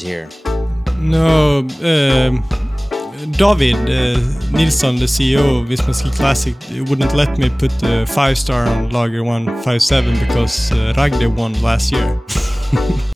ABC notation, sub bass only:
X:1
M:4/4
L:1/16
Q:"Swing 16ths" 1/4=73
K:Bm
V:1 name="Sub bass" clef=bass
z2 A,,,2 B,,,2 A,,, z3 G,,,2 G,,,2 z2 | B,,,4 F,,, A,,, B,,, z A,,,2 B,,, z B,,,4 | z2 A,,,2 B,,,2 A,,, z G,,,2 G,,, z4 z | B,,,3 A,,, B,,,2 A,,, z B,,,2 A,,, z F,,,2 G,,,2 |]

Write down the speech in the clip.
here? No, um, David uh, Nilsson, the CEO of Visma Ski Classic, wouldn't let me put the five star on Lager one five seven because uh, Ragde won last year.